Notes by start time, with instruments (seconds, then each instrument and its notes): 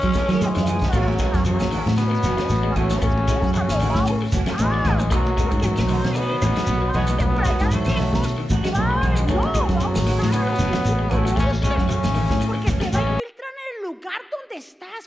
Already playing: tenor saxophone C#4
0.01 clean electric guitar E3, fingered electric bass F#3, tine electric piano E4 G#4, kick, closed hi-hat, shekere
0.13 clean electric guitar C#3 E3 A3 C#4, tine electric piano A3 E4 A4, kick, snare, closed hi-hat, high conga, shekere
0.17 clean electric guitar G#4
0.29 clean electric guitar D#3 A3 C#4 G#4, fingered electric bass F#3, snare, closed hi-hat, claves, shekere
0.41 bass trombone G#2, tenor saxophone E3, trombone G#3, closed hi-hat, high conga, shekere
0.55 fingered electric bass F#2, clean electric guitar E3, snare, closed hi-hat, shekere
0.59 low conga
0.67 clean electric guitar C#3 E3 A3 C#4 G#4, closed hi-hat, low conga, claves, shekere
0.82 kick, snare, closed hi-hat, low conga, shekere
0.93 fingered electric bass A1, bass trombone F#2, tenor saxophone C#3, clean electric guitar E3 A3 C#4 F#4, trombone F#3, tine electric piano B3 C#4 F#4, muted clean electric guitar stroke, kick, crash, shekere
1.08 high conga
1.18 clean electric guitar E3 G#3 A3 C#4 F#4, tine electric piano B3 C#4 F#4, kick, snare, ride bell, claves, shekere
1.34 fingered electric bass F#2, kick, snare, ride bell, shekere
1.45 bass trombone F#2, tenor saxophone C#3, trombone F#3, clean electric guitar F#3, ride bell, high conga, low conga, shekere
1.59 fingered electric bass A1, snare, high conga, claves, shekere
1.71 clean electric guitar D#3 E3 A3 C#4 F#4, open hi-hat, high conga, low conga, shekere
1.86 fingered electric bass A2, snare, ride bell
1.97 bass trombone B2, clean electric guitar C#3, tenor saxophone F#3, trombone B3, tine electric piano B3 C#4 F#4, snare, ride bell, high conga, claves, shekere
2.11 clean electric guitar E3
2.23 fingered electric bass F#1, clean electric guitar E3 A3 C#4 F#4, tine electric piano B3 C#4 F#4, snare, ride bell, high conga, low conga, shekere
2.37 clean electric guitar A3, muted fingered electric bass stroke, snare, ride bell, claves, shekere
2.49 fingered electric bass A1, ride bell, high conga, shekere
2.63 clean electric guitar G#3
2.75 fingered electric bass A1, bass trombone A2, clean electric guitar E3 A3 C#4 F#4, tenor saxophone F#3, trombone A3, tine electric piano B3 C#4 F#4, kick, ride bell, low conga, claves, shekere
2.90 clean electric guitar F#3, snare, high conga, shekere
3.01 fingered electric bass A1, bass trombone C#3, clean electric guitar A3, tenor saxophone A3, trombone C#4, kick, ride bell, shekere
3.18 high conga
3.27 clean electric guitar E3 G#3 A3 C#4 F#4, kick, snare, ride bell, claves, shekere
3.41 fingered electric bass F#2, clean electric guitar C#4 F#4, muted clean electric guitar stroke, kick, shekere
3.54 bass trombone C#3, clean electric guitar F#3, tenor saxophone A3, trombone C#4, ride bell, high conga, low conga, shekere
3.69 fingered electric bass A1, snare, high conga, claves, shekere
3.79 clean electric guitar D#3 E3 A3 C#4 F#4, open hi-hat, low conga, shekere
3.95 fingered electric bass A2, kick, snare
4.05 clean electric guitar C#3, ride bell, high conga, claves, shekere
4.22 clean electric guitar E3
4.32 fingered electric bass F#1, clean electric guitar E3 A3 C#4 F#4, kick, snare, ride bell, high conga, low conga, shekere
4.46 clean electric guitar A3, tine electric piano C#4 F#4, muted fingered electric bass stroke, snare, ride bell, claves, shekere
4.58 fingered electric bass A1, bass trombone G#2, tenor saxophone E3, trombone G#3, tine electric piano B3 C#4 F#4, ride bell, high conga, shekere
4.74 clean electric guitar G#3
4.85 fingered electric bass A1, clean electric guitar E3 A3 C#4 F#4, kick, snare, ride bell, low conga, claves, shekere
4.99 clean electric guitar F#3, high conga, shekere
5.10 fingered electric bass B1, bass trombone F#2, clean electric guitar D#3 A3 D#4 F#4, trombone F#3, tine electric piano A3 C#4 D#4, kick, ride bell, high conga, shekere
5.15 tenor saxophone B2
5.27 high conga
5.36 clean electric guitar D#3 G#3 A3 D#4 F#4, tine electric piano A3 C#4 F#4, kick, ride bell, claves, shekere
5.51 fingered electric bass G#2, kick, ride bell, shekere
5.63 bass trombone F#2, tenor saxophone B2, trombone F#3, clean electric guitar F#3, ride bell, high conga, low conga, shekere
5.77 fingered electric bass B1, snare, high conga, claves, shekere
5.88 clean electric guitar D#3 A3 D#4 F#4, open hi-hat, high conga, low conga, shekere
6.04 fingered electric bass B2, snare, ride bell
6.15 bass trombone B2, clean electric guitar C#3, tenor saxophone F#3, tine electric piano A3 C#4 D#4, trombone B3, ride bell, high conga, claves, shekere
6.30 clean electric guitar D#3
6.41 fingered electric bass A1, clean electric guitar D#3 A3 D#4 F#4, tine electric piano A3 C#4 D#4, ride bell, high conga, shekere
6.56 clean electric guitar G#3, snare, ride bell, claves, shekere
6.67 fingered electric bass B1, ride bell, high conga, shekere
6.82 clean electric guitar F#3
6.94 fingered electric bass B1, bass trombone B2, clean electric guitar D#3 A3 D#4 F#4, tenor saxophone G#3, tine electric piano A3 C#4 D#4, trombone B3, kick, ride bell, low conga, claves, shekere
7.07 clean electric guitar E3, high conga, shekere
7.19 fingered electric bass B1, bass trombone B2, tenor saxophone F#3, clean electric guitar A3, trombone B3, kick, ride bell, shekere
7.37 high conga
7.45 clean electric guitar D#3 G#3 A3 D#4 F#4, kick, snare, ride bell, claves, shekere
7.59 fingered electric bass G#2, kick, snare, shekere
7.71 bass trombone A2, clean electric guitar F#3, tenor saxophone F#3, trombone A3, ride bell, high conga, low conga, shekere
7.85 fingered electric bass B1, snare, high conga, claves, shekere
7.97 clean electric guitar D#3 A3 D#4 F#4, snare, open hi-hat, high conga, low conga, shekere
8.13 fingered electric bass B2, kick, snare
8.23 clean electric guitar C#3, snare, ride bell, high conga, claves, shekere
8.38 clean electric guitar D#3
8.50 fingered electric bass A1, clean electric guitar D#3 A3 D#4 F#4, kick, ride bell, high conga, low conga, shekere
8.64 clean electric guitar G#3, tine electric piano C#4 F#4, muted fingered electric bass stroke, snare, ride bell, claves, shekere
8.75 fingered electric bass B1, bass trombone G#2, tenor saxophone D#3, trombone G#3, tine electric piano A3 C#4 F#4, ride bell, high conga, shekere
8.91 clean electric guitar F#3
8.95 high conga
9.02 fingered electric bass B1, clean electric guitar D#3 A3 D#4 F#4, kick, ride bell, low conga, claves, shekere
9.12 low conga
9.16 muted clean electric guitar stroke, shekere
9.21 low conga
9.28 fingered electric bass A1, bass trombone F#2, tenor saxophone C#3, clean electric guitar E3 A3 C#4 F#4, tine electric piano F#3 B3 C#4, trombone F#3, kick, ride bell, high conga, shekere
9.43 high conga
9.54 clean electric guitar E3 G#3 A3 C#4 F#4, tine electric piano F#3 B3 E4, kick, ride bell, claves, shekere
9.69 fingered electric bass F#2, clean electric guitar A3 C#4 F#4, kick, snare, ride bell, shekere
9.80 bass trombone F#2, tenor saxophone C#3, trombone F#3, clean electric guitar F#3, ride bell, high conga, shekere
9.94 fingered electric bass A1, snare, high conga, claves, shekere
10.05 clean electric guitar D#3 E3 A3 F#4, snare, open hi-hat, high conga, low conga, shekere
10.21 fingered electric bass A2, snare, ride bell
10.32 bass trombone B2, clean electric guitar C#3, tine electric piano F#3 B3 C#4, tenor saxophone F#3, trombone B3, ride bell, high conga, claves, shekere
10.47 clean electric guitar E3
10.57 fingered electric bass F#1, clean electric guitar E3 A3 C#4 F#4, tine electric piano F#3 B3 E4, snare, ride bell, high conga, low conga, shekere
10.73 clean electric guitar A3, muted fingered electric bass stroke, snare, ride bell, claves, shekere
10.85 fingered electric bass A1, ride bell, high conga, shekere
10.99 clean electric guitar G#3
11.09 fingered electric bass A1, bass trombone A2, clean electric guitar E3 A3 C#4 F#4, tine electric piano F#3 B3 C#4, tenor saxophone F#3, trombone A3, kick, ride bell, low conga, claves, shekere
11.25 clean electric guitar F#3, shekere
11.36 fingered electric bass A1, bass trombone C#3, clean electric guitar A3, tenor saxophone A3, trombone C#4, kick, ride bell, high conga, shekere
11.50 high conga
11.62 bass trombone C#3, clean electric guitar E3 G#3 A3 C#4 F#4, tenor saxophone A3, trombone C#4, kick, snare, ride bell, claves, shekere
11.78 fingered electric bass F#2, clean electric guitar A3 C#4 F#4, kick, snare, shekere
11.89 bass trombone C#3, clean electric guitar F#3, trombone C#4, ride bell, high conga, low conga, shekere
11.93 tenor saxophone A3
12.03 fingered electric bass A1, snare, high conga, claves, shekere
12.15 clean electric guitar D#3 E3 A3 C#4, muted clean electric guitar stroke, open hi-hat, high conga, low conga, shekere
12.30 fingered electric bass A2, kick, snare
12.41 muted clean electric guitar stroke, ride bell, high conga, claves, shekere
12.55 clean electric guitar E3
12.67 fingered electric bass F#1, clean electric guitar E3 A3 C#4, muted clean electric guitar stroke, kick, snare, ride bell, high conga, low conga, shekere
12.80 clean electric guitar A3, tine electric piano B3 C#4, muted fingered electric bass stroke, snare, ride bell, claves, shekere
12.93 fingered electric bass A1, bass trombone C#3, tine electric piano F#3 B3 C#4, trombone C#4, ride bell, high conga, shekere
12.97 tenor saxophone A3
13.07 clean electric guitar G#3